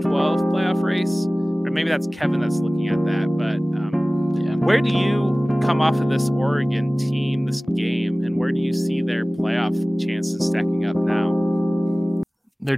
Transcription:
0.04 0.17 F3 loud
0.04 0.17 G#3 medium
0.04 0.17 C4 medium
0.04 0.18 D#4 medium
0.04 0.18 G4 loud
0.18 2.09 F3 medium
0.18 2.09 G#3 medium
0.18 2.09 C4 medium
0.18 2.09 D#4 medium
0.18 2.10 G4 loud
2.23 2.87 D#3 loud
2.23 2.87 F#3 medium
2.23 2.87 A#3 medium
2.23 2.87 C#4 medium
2.23 2.87 F4 loud
2.90 3.86 D#3 loud
2.90 3.86 F#3 medium
2.90 3.86 A#3 medium
2.90 3.87 C#4 medium
2.90 3.87 F4 loud
3.93 4.61 D#3 medium
3.93 4.61 F#3 medium
3.93 4.61 A#3 medium
3.93 4.62 C#4 medium
3.93 4.62 F4 loud
4.61 4.93 C#3 medium
4.61 4.93 G#3 medium
4.61 4.94 A#3 medium
4.61 4.94 C4 medium
4.61 4.94 F4 loud
4.94 5.44 C#3 medium
4.94 5.44 G#3 medium
4.94 5.44 A#3 medium
4.94 5.44 C4 medium
4.94 5.45 F4 loud
5.49 5.62 C#3 medium
5.49 5.62 G#3 medium
5.49 5.62 A#3 medium
5.49 5.63 C4 medium
5.49 5.63 F4 loud
5.63 7.54 C#3 medium
5.63 7.54 G#3 medium
5.63 7.54 A#3 medium
5.63 7.55 C4 medium
5.63 7.55 F4 loud
7.68 8.32 F3 loud
7.68 8.32 G#3 medium
7.68 8.32 C4 medium
7.68 8.32 D#4 medium
7.68 8.32 G4 loud
8.35 9.31 F3 medium
8.35 9.31 G#3 medium
8.35 9.32 C4 medium
8.35 9.32 D#4 medium
8.35 9.32 G4 loud
9.38 10.34 F3 medium
9.38 10.34 G#3 medium
9.38 10.34 C4 medium
9.38 10.34 D#4 medium
9.38 10.34 G4 medium
10.40 10.89 F3 medium
10.40 10.90 G#3 medium
10.40 10.90 C4 medium
10.40 10.90 D#4 medium
10.40 10.90 G4 loud
10.95 11.07 F3 medium
10.95 11.08 G#3 medium
10.95 11.08 C4 medium
10.95 11.08 D#4 medium
10.95 11.09 G4 loud
11.08 12.23 F3 medium
11.08 12.23 G#3 medium
11.08 12.23 C4 medium
11.08 12.23 D#4 medium
11.08 12.23 G4 loud

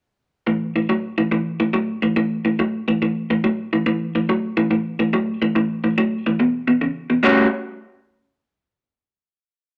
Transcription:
0.47 0.73 A2 medium
0.47 0.73 E3 medium
0.76 0.88 A2 medium
0.76 0.88 E3 medium
0.89 1.15 A2 medium
0.89 1.15 F#3 medium
1.18 1.30 A2 medium
1.18 1.30 E3 medium
1.31 1.57 A2 medium
1.31 1.58 E3 medium
1.60 1.72 A2 medium
1.60 1.73 E3 medium
1.73 2.00 A2 medium
1.73 2.00 F#3 medium
2.02 2.15 A2 medium
2.02 2.15 E3 medium
2.16 2.42 A2 medium
2.16 2.43 E3 medium
2.45 2.57 A2 medium
2.45 2.58 E3 medium
2.59 2.85 A2 medium
2.59 2.85 F#3 medium
2.88 3.00 A2 medium
2.88 3.01 E3 medium
3.02 3.28 A2 medium
3.02 3.28 E3 medium
3.30 3.43 A2 medium
3.30 3.43 E3 medium
3.44 3.70 A2 medium
3.44 3.70 F#3 medium
3.73 3.85 A2 medium
3.73 3.85 E3 medium
3.86 4.12 A2 medium
3.86 4.12 E3 medium
4.15 4.27 A2 medium
4.15 4.28 E3 medium
4.29 4.55 A2 medium
4.29 4.55 F#3 medium
4.57 4.70 A2 medium
4.57 4.70 E3 medium
4.71 4.97 A2 medium
4.71 4.97 E3 medium
4.99 5.12 A2 medium
4.99 5.12 E3 medium
5.13 5.39 A2 medium
5.13 5.39 F#3 medium
5.42 5.54 A2 medium
5.42 5.54 E3 medium
5.55 5.81 A2 medium
5.55 5.81 E3 medium
5.84 5.96 A2 medium
5.84 5.96 E3 medium
5.98 6.23 A2 medium
5.98 6.24 F#3 medium
6.26 6.39 A2 medium
6.26 6.39 E3 medium
6.40 6.65 E2 medium
6.40 6.66 B2 medium
6.68 6.80 E2 medium
6.68 6.80 B2 medium
6.81 7.07 E2 medium
6.81 7.07 C#3 medium
7.10 7.22 E2 medium
7.10 7.22 B2 medium
7.23 7.46 A2 medium
7.23 7.46 G3 medium
7.23 7.47 C#4 medium
7.23 7.47 F#4 medium

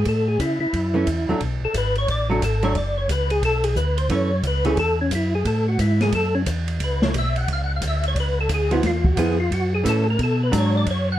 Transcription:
0.05 0.38 A2 medium
0.05 0.28 A4 medium
0.05 kick soft
0.05 ride medium
0.28 0.40 G#4 medium
0.39 0.59 C#3 medium
0.39 0.59 E4 medium
0.39 kick soft
0.39 hi-hat pedal medium
0.39 ride medium
0.60 0.67 C#3 soft
0.60 1.37 E4 medium
0.73 1.06 F#2 medium
0.73 kick soft
0.73 ride medium
0.94 1.05 E3 medium
0.94 1.06 A3 medium
0.94 1.06 C#4 medium
1.07 1.27 E2 medium
1.07 kick soft
1.07 hi-hat pedal medium
1.07 ride medium
1.29 1.35 E2 soft
1.29 1.40 F#3 medium
1.29 1.40 A3 medium
1.29 1.41 D4 medium
1.40 1.60 B1 medium
1.40 kick soft
1.40 ride medium
1.61 1.68 B1 soft
1.61 1.75 A4 medium
1.74 2.07 G#1 medium
1.74 1.97 B4 medium
1.74 kick soft
1.74 hi-hat pedal medium
1.74 ride medium
1.95 2.09 C#5 medium
1.95 ride soft
2.08 2.41 A1 medium
2.08 2.30 D5 loud
2.08 kick soft
2.08 ride medium
2.30 2.41 F#3 medium
2.30 2.42 A3 medium
2.30 2.42 D4 medium
2.30 2.42 F#4 medium
2.42 2.74 G#1 medium
2.42 2.64 A4 medium
2.42 kick soft
2.42 hi-hat pedal medium
2.42 ride medium
2.63 2.74 F#3 medium
2.63 2.75 A3 medium
2.63 2.75 D4 medium
2.63 2.76 C#5 loud
2.63 ride soft
2.75 3.08 F#1 medium
2.75 2.97 D5 medium
2.75 kick soft
2.75 ride medium
2.98 3.09 C#5 loud
3.09 3.42 C#2 medium
3.09 3.31 B4 medium
3.09 kick soft
3.09 hi-hat pedal medium
3.09 ride medium
3.30 3.43 G#4 medium
3.30 ride soft
3.42 3.75 B1 medium
3.42 3.65 A4 loud
3.42 kick soft
3.42 ride medium
3.64 3.76 G#4 medium
3.64 ride medium
3.76 4.09 D2 loud
3.76 3.97 B4 medium
3.76 kick soft
3.76 hi-hat pedal medium
3.97 4.10 C5 loud
3.97 ride soft
4.09 4.43 F#2 medium
4.09 4.30 E3 medium
4.09 4.30 A3 medium
4.09 4.30 C#4 medium
4.09 4.43 C#5 loud
4.09 kick soft
4.09 ride medium
4.43 4.77 C#2 loud
4.43 4.66 B4 medium
4.43 kick soft
4.43 hi-hat pedal medium
4.43 ride medium
4.65 4.76 E3 medium
4.65 4.77 A3 medium
4.65 4.77 C#4 medium
4.65 4.78 G#4 loud
4.65 ride soft
4.77 5.10 E2 medium
4.77 4.99 A4 loud
4.77 kick soft
4.77 ride medium
5.01 5.12 C#4 medium
5.11 5.44 F#2 medium
5.11 kick soft
5.11 hi-hat pedal medium
5.11 ride medium
5.15 5.34 E4 medium
5.35 5.46 G#4 loud
5.45 5.78 A2 medium
5.45 5.67 A4 medium
5.45 kick soft
5.45 ride medium
5.68 5.80 F#4 medium
5.79 6.12 G#2 medium
5.79 6.01 E4 medium
5.79 kick soft
5.79 hi-hat pedal soft
5.79 ride medium
6.01 6.13 G#4 loud
6.01 snare soft
6.01 ride soft
6.12 6.46 F#2 medium
6.12 6.35 A4 medium
6.12 kick soft
6.12 ride medium
6.35 6.42 C#4 medium
6.46 6.80 E2 medium
6.46 kick soft
6.46 hi-hat pedal medium
6.46 ride medium
6.68 ride soft
6.80 7.13 C#2 medium
6.80 7.03 B4 medium
6.80 kick soft
6.80 ride medium
7.02 7.14 C#5 medium
7.02 snare medium
7.14 7.47 B1 medium
7.14 kick soft
7.14 hi-hat pedal soft
7.14 ride medium
7.18 7.37 E5 medium
7.36 7.49 F#5 loud
7.36 ride soft
7.48 7.81 C#2 medium
7.48 kick soft
7.48 ride medium
7.53 7.62 F5 medium
7.64 7.73 F#5 medium
7.76 7.85 F5 medium
7.81 8.15 D2 medium
7.81 kick soft
7.81 hi-hat pedal medium
7.81 ride medium
7.87 8.06 E5 medium
8.03 ride soft
8.08 8.18 C#5 loud
8.15 8.48 C#2 medium
8.15 kick soft
8.15 ride medium
8.20 8.39 B4 medium
8.41 8.51 A4 medium
8.49 8.82 D2 medium
8.49 kick soft
8.49 hi-hat pedal medium
8.49 ride medium
8.54 8.73 G#4 medium
8.71 8.82 F3 medium
8.71 8.83 B3 medium
8.71 8.83 E4 medium
8.71 8.84 F#4 loud
8.71 ride soft
8.83 9.16 E2 medium
8.83 9.06 F4 medium
8.83 kick soft
8.83 snare soft
8.83 ride medium
9.04 9.17 F#4 medium
9.04 kick medium
9.17 9.50 F2 loud
9.17 9.37 F3 medium
9.17 9.37 B3 medium
9.17 9.37 E4 medium
9.17 9.39 G#4 medium
9.17 kick soft
9.17 hi-hat pedal medium
9.17 ride medium
9.40 9.51 F4 loud
9.51 9.84 F#2 medium
9.51 9.73 F#4 medium
9.51 kick soft
9.51 ride medium
9.74 9.86 G#4 loud
9.84 10.18 A2 medium
9.84 10.04 E3 medium
9.84 10.04 A3 medium
9.84 10.04 C#4 medium
9.84 kick soft
9.84 hi-hat pedal medium
9.84 ride medium
9.89 10.08 A4 medium
10.10 10.21 A#4 loud
10.19 10.52 B2 medium
10.19 kick soft
10.19 ride medium
10.23 10.42 A4 medium
10.43 10.54 B4 medium
10.52 10.86 G#2 medium
10.52 10.86 F#3 medium
10.52 10.86 D4 medium
10.52 kick soft
10.52 hi-hat pedal medium
10.52 ride medium
10.58 10.76 C#5 medium
10.77 10.88 D5 loud
10.86 11.19 F#2 medium
10.86 11.09 C#5 medium
10.86 kick soft
10.86 ride medium
11.12 11.18 F#5 loud

